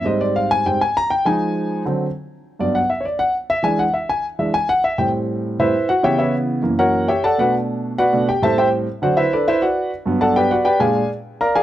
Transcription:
0.04 0.64 G#2 medium
0.04 0.65 G3 medium
0.04 0.66 C4 medium
0.04 0.20 D#5 medium
0.21 0.35 D5 medium
0.36 0.50 F5 medium
0.51 0.65 G#5 loud
0.66 0.79 G#2 soft
0.66 0.79 G3 soft
0.66 0.80 C4 medium
0.66 0.80 G5 medium
0.81 0.95 G#5 loud
0.97 1.11 A#5 loud
1.10 1.25 G5 loud
1.25 1.82 F3 medium
1.25 1.82 G#3 medium
1.25 1.83 D#4 medium
1.25 1.81 G#5 medium
1.85 2.05 D3 medium
1.85 2.05 F#3 soft
1.85 2.06 C4 medium
2.59 2.79 G2 medium
2.59 2.80 F#3 soft
2.59 2.80 B3 medium
2.59 2.75 D5 medium
2.75 2.89 F#5 medium
2.90 3.04 E5 medium
3.01 3.03 C#5 soft
3.05 3.19 D5 medium
3.19 3.34 F#5 medium
3.50 3.64 E5 loud
3.63 3.83 E3 medium
3.63 3.84 G#3 medium
3.63 3.84 D4 medium
3.63 3.79 G#5 loud
3.79 3.94 F#5 medium
3.94 4.09 E5 medium
4.09 4.24 G#5 medium
4.39 4.52 E3 medium
4.39 4.53 G#3 soft
4.39 4.53 D4 medium
4.39 4.54 E5 medium
4.54 4.69 G#5 loud
4.69 4.84 F#5 loud
4.84 4.99 E5 medium
4.98 5.58 A2 medium
4.98 5.58 G3 soft
4.98 5.58 C4 medium
4.98 5.08 G5 medium
5.59 5.73 A2 medium
5.59 5.73 G3 soft
5.59 5.73 C4 medium
5.59 5.87 E4 medium
5.59 5.87 B4 medium
5.59 5.87 C5 medium
5.59 5.87 E5 medium
5.89 6.04 F#4 medium
5.89 6.03 F#5 medium
6.03 6.60 C#3 medium
6.03 6.60 E3 medium
6.03 6.61 B3 medium
6.03 6.19 G4 medium
6.03 6.18 C#5 medium
6.03 6.17 E5 medium
6.03 6.18 G5 medium
6.18 6.33 E4 medium
6.18 6.34 B4 medium
6.18 6.33 C#5 medium
6.18 6.33 E5 medium
6.62 7.06 F#2 medium
6.62 7.06 E3 soft
6.62 7.06 A#3 medium
6.79 7.07 F#4 medium
6.79 7.07 A#4 medium
6.79 7.07 C#5 medium
6.79 7.06 F#5 medium
7.08 7.23 G4 medium
7.08 7.23 C#5 medium
7.08 7.23 E5 medium
7.08 7.23 G5 medium
7.24 7.38 A4 medium
7.24 7.38 D5 medium
7.24 7.38 F#5 medium
7.24 7.38 A5 medium
7.38 8.11 B2 soft
7.38 8.12 A3 soft
7.38 8.12 D4 medium
7.38 7.54 F#4 medium
7.38 7.54 B4 medium
7.38 7.54 D5 medium
7.38 7.53 F#5 medium
7.98 8.26 F#4 medium
7.98 8.26 B4 medium
7.98 8.26 D5 medium
7.98 8.26 F#5 medium
8.13 8.26 B2 medium
8.13 8.27 A3 medium
8.13 8.27 D4 medium
8.28 8.43 G4 medium
8.28 8.43 G5 medium
8.42 8.85 A2 medium
8.42 8.85 G3 medium
8.42 8.86 C4 medium
8.42 8.58 A4 medium
8.42 8.57 C5 medium
8.42 8.57 E5 medium
8.42 8.57 A5 loud
8.58 8.67 G4 medium
8.58 8.67 C5 medium
8.58 8.67 E5 medium
8.58 8.67 G5 medium
9.02 9.22 D3 medium
9.02 9.22 F#3 soft
9.02 9.22 C4 medium
9.02 9.17 F#4 medium
9.02 9.16 C5 medium
9.02 9.17 D5 medium
9.02 9.17 F#5 medium
9.17 9.32 E4 medium
9.17 9.32 B4 medium
9.17 9.32 C5 medium
9.17 9.31 E5 medium
9.33 9.47 D4 medium
9.33 9.47 A4 medium
9.33 9.47 B4 medium
9.33 9.47 D5 medium
9.48 9.62 E4 medium
9.48 9.61 B4 medium
9.48 9.62 C5 medium
9.48 9.62 E5 loud
9.62 9.90 F#4 medium
9.62 9.90 B4 medium
9.62 9.90 D5 medium
9.62 9.90 F#5 medium
10.06 10.48 G2 medium
10.06 10.49 F#3 medium
10.06 10.49 B3 medium
10.21 10.36 A4 medium
10.21 10.36 D5 medium
10.21 10.36 F#5 medium
10.21 10.36 A5 medium
10.36 10.51 G4 medium
10.36 10.50 B4 medium
10.36 10.50 D5 medium
10.36 10.51 G5 loud
10.51 10.66 F#4 medium
10.51 10.64 B4 medium
10.51 10.64 D5 medium
10.51 10.65 F#5 medium
10.65 10.80 G4 medium
10.65 10.80 B4 medium
10.65 10.79 D5 medium
10.65 10.80 G5 medium
10.79 11.00 A#2 medium
10.79 11.00 G#3 medium
10.79 11.01 D4 medium
10.79 11.08 G#4 medium
10.79 11.09 D5 medium
10.79 11.08 F5 medium
10.79 11.08 G#5 medium
11.41 11.55 A#4 medium
11.41 11.55 D5 medium
11.41 11.55 F5 medium
11.41 11.55 A#5 medium
11.55 11.62 G#4 medium
11.55 11.62 D5 medium
11.55 11.62 F5 medium
11.55 11.62 G#5 medium

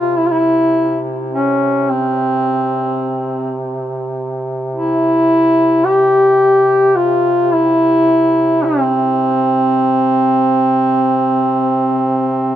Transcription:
0.00 12.55 C3 soft
0.00 0.18 F4 medium
0.17 0.27 E4 medium
0.26 0.32 F4 medium
0.31 1.06 E4 medium
1.32 1.91 C#4 medium
1.90 3.59 C4 medium
4.75 5.86 E4 loud
5.85 6.97 G4 loud
6.96 7.54 F4 medium
7.52 8.66 E4 loud
8.64 12.55 C4 medium

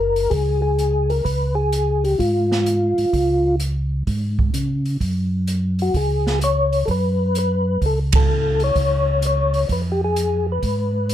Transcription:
0.00 0.28 F#1 medium
0.00 0.33 A#4 loud
0.16 open hi-hat soft
0.30 1.21 C#2 medium
0.30 0.61 G#4 medium
0.30 kick soft
0.30 open hi-hat soft
0.62 1.11 G#4 loud
0.79 closed hi-hat soft
1.10 1.24 A#4 medium
1.10 open hi-hat soft
1.25 2.15 C#2 medium
1.25 1.55 B4 medium
1.25 kick soft
1.25 open hi-hat soft
1.55 2.05 G#4 medium
1.73 closed hi-hat medium
2.04 2.20 G4 medium
2.04 open hi-hat soft
2.18 2.94 G#2 medium
2.18 3.56 F4 medium
2.18 kick soft
2.18 open hi-hat soft
2.52 snare soft
2.66 closed hi-hat soft
2.98 3.06 G#2 soft
2.98 open hi-hat soft
3.13 4.03 C#2 medium
3.13 kick soft
3.13 open hi-hat soft
3.60 closed hi-hat soft
4.07 4.51 G#2 medium
4.07 kick soft
4.07 open hi-hat soft
4.39 kick soft
4.54 4.97 C#3 medium
4.54 closed hi-hat medium
4.86 open hi-hat soft
5.00 5.90 F#2 medium
5.00 kick soft
5.00 open hi-hat soft
5.47 closed hi-hat medium
5.79 5.96 F#4 medium
5.79 open hi-hat soft
5.94 6.84 C#2 medium
5.94 6.39 G#4 medium
5.94 kick soft
5.94 open hi-hat soft
6.27 snare soft
6.41 6.86 C#5 loud
6.41 closed hi-hat medium
6.73 open hi-hat soft
6.85 7.78 F#2 medium
6.85 6.89 A4 medium
6.85 kick soft
6.85 open hi-hat soft
6.91 7.37 B4 medium
7.35 7.85 B4 loud
7.35 closed hi-hat medium
7.82 8.71 C#2 medium
7.82 kick soft
7.82 open hi-hat soft
7.86 7.99 A4 medium
8.12 8.63 A4 medium
8.12 kick medium
8.12 ride medium
8.60 open hi-hat soft
8.64 9.25 C#5 loud
8.75 9.65 C#2 medium
8.75 kick soft
8.75 open hi-hat soft
9.22 closed hi-hat medium
9.26 9.68 C#5 loud
9.54 open hi-hat soft
9.69 10.59 F2 medium
9.69 9.82 B4 medium
9.69 kick soft
9.69 open hi-hat soft
9.92 10.01 G4 medium
10.04 10.46 G#4 medium
10.16 closed hi-hat medium
10.52 11.14 B4 medium
10.62 11.14 G#2 medium
10.62 kick soft
10.62 open hi-hat soft
11.09 closed hi-hat medium

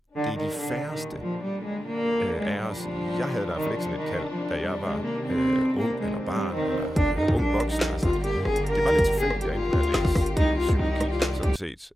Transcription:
0.15 3.52 A#2 medium
0.15 3.52 D3 medium
0.15 0.34 D3 loud
0.15 6.92 G3 medium
0.15 6.92 D4 medium
0.36 0.55 D#3 medium
0.58 0.88 D3 medium
0.89 0.99 D#3 medium
1.22 1.40 F3 medium
1.43 1.61 G3 medium
1.64 1.83 G#3 medium
1.86 2.36 A#3 loud
2.39 2.57 G#3 medium
2.60 2.69 G3 medium
2.71 3.52 F3 medium
3.56 6.93 C3 medium
3.56 6.93 D#3 medium
3.56 3.74 D#3 medium
3.56 swell medium
3.77 3.95 F3 medium
3.98 4.28 D#3 medium
4.31 4.39 F3 medium
4.62 4.80 G3 medium
4.83 5.02 G#3 medium
5.05 5.23 A#3 medium
5.26 5.76 C4 loud
5.79 5.97 A#3 medium
6.00 6.09 G#3 medium
6.32 6.50 G3 medium
6.54 6.72 D#3 medium
6.96 7.19 G1 loud
6.96 10.33 D3 medium
6.96 10.33 G3 medium
6.96 10.33 A#3 medium
6.96 7.15 D4 loud
6.96 11.56 G4 medium
6.96 kick loud
6.96 closed hi-hat medium
7.17 7.28 G2 loud
7.17 7.36 D#4 medium
7.28 7.38 G2 loud
7.28 kick medium
7.39 8.00 A#1 loud
7.39 7.69 D4 medium
7.60 cross-stick medium
7.60 closed hi-hat medium
7.70 7.79 D#4 medium
7.81 snare loud
7.81 clap loud
7.81 closed hi-hat medium
8.03 8.36 G1 loud
8.03 8.21 F4 medium
8.03 kick medium
8.03 closed hi-hat medium
8.13 closed hi-hat soft
8.24 8.42 G4 medium
8.24 closed hi-hat medium
8.35 8.45 G2 loud
8.45 8.89 G1 loud
8.45 8.63 G#4 medium
8.45 cross-stick medium
8.56 closed hi-hat medium
8.66 9.17 A#4 loud
8.66 closed hi-hat medium
8.88 8.98 D2 loud
8.88 closed hi-hat medium
8.98 9.70 G1 loud
8.98 kick loud
8.98 closed hi-hat medium
9.20 9.38 G#4 medium
9.30 cross-stick medium
9.41 9.50 G4 medium
9.41 closed hi-hat medium
9.52 10.33 F4 loud
9.73 9.93 D2 loud
9.73 kick medium
9.83 closed hi-hat medium
9.93 10.04 G1 loud
9.93 snare loud
9.93 clap medium
10.05 10.15 G1 loud
10.05 kick loud
10.15 10.36 G1 loud
10.15 kick loud
10.15 cross-stick medium
10.15 open hi-hat soft
10.26 closed hi-hat medium
10.37 10.67 C2 loud
10.37 11.56 C3 medium
10.37 11.56 D#3 medium
10.37 10.55 D#4 loud
10.37 11.56 D5 medium
10.37 kick loud
10.37 closed hi-hat medium
10.58 10.76 F4 medium
10.69 10.79 C2 loud
10.69 kick loud
10.79 11.41 C2 loud
10.79 11.09 D#4 medium
11.01 cross-stick medium
11.01 closed hi-hat medium
11.11 11.20 F4 medium
11.21 snare loud
11.21 clap loud
11.21 closed hi-hat medium
11.43 11.56 C2 loud
11.43 11.56 G4 medium
11.43 kick medium
11.43 closed hi-hat medium

